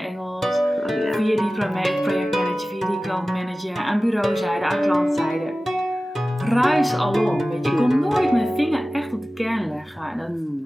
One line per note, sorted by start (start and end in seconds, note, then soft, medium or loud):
0.00 0.15 F#3 medium
0.00 0.37 E5 loud
0.42 0.76 B3 medium
0.42 1.82 D5 loud
0.89 1.12 A3 medium
1.13 1.36 G#3 medium
1.38 1.60 F#3 medium
1.61 1.84 E3 medium
1.85 2.08 D3 medium
1.85 2.31 C#5 loud
2.09 2.32 A3 medium
2.33 2.67 G#3 medium
2.33 4.19 B4 medium
2.81 3.03 F#3 medium
3.04 3.27 E3 medium
3.28 3.62 F#3 medium
3.76 4.10 G#3 medium
4.24 4.58 A3 medium
4.24 4.70 C#4 medium
4.70 4.94 G#3 medium
4.70 5.17 D4 medium
4.94 5.81 F#3 medium
5.18 5.65 E4 medium
5.66 6.13 F#4 medium
6.15 6.39 B2 medium
6.15 6.62 G#4 medium
6.40 6.63 C#3 medium
6.63 6.88 D3 medium
6.63 7.12 F#4 medium
6.89 7.13 B2 medium
7.14 7.38 C#3 medium
7.14 7.62 F4 medium
7.40 7.63 D3 medium
7.65 7.89 C#3 medium
7.65 8.14 G#4 medium
7.91 8.14 D3 medium
8.11 10.39 F#2 medium
8.11 10.39 A3 soft
8.11 10.39 C#4 soft
8.16 10.39 F#4 medium